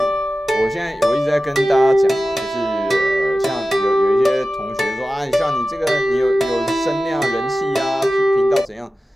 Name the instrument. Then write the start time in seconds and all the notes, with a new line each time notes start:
cuban tres
Already playing: D5
0.48 A4
1.02 D5
1.56 G4
2.09 E4
2.37 E4
2.90 G4
3.44 E4
3.71 G4
4.25 D5
4.79 A4
5.33 D5
5.87 G4
6.41 E4
6.68 E4
7.22 G4
7.75 E4
8.02 G4
8.56 D5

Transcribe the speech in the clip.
嗯我现在我一直在跟大家讲哦，就是呃，像有有一些同学说啊，你像你这个你有有声量人气啊，频频道怎样